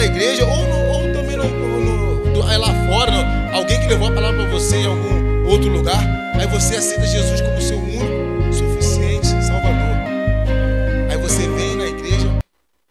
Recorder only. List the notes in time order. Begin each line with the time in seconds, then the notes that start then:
Already playing: F5
0.20 D#5
0.61 C#5
1.36 A#4
1.43 G#4
2.67 F5
3.48 D#5
3.89 A#4
3.97 G#4
4.05 A#4
4.52 G#4
5.94 F5
6.76 D#5
7.18 C#5
8.00 G#4
9.23 F5
10.06 D#5
10.46 C5
11.29 G4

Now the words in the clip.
a igreja, ou, no, ou também no, no, lá fora, alguém que levou a palavra para você em algum outro lugar, Aí você aceita Jesus como seu único, suficiente Salvador. Aí você vem na igreja,